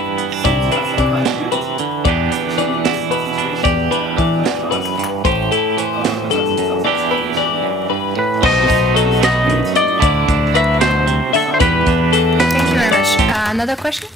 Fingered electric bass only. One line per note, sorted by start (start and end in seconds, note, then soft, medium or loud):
0.45 0.68 C2 medium
0.98 1.21 C3 medium
2.05 2.28 E2 medium
3.65 3.88 E2 medium
4.19 4.41 E3 medium
5.25 5.48 A1 medium
8.44 8.66 B1 loud
8.70 9.61 B1 medium
10.02 10.25 D2 loud
10.28 11.19 D2 medium
11.61 11.83 E2 loud
11.87 12.78 E2 medium
13.19 13.32 A1 loud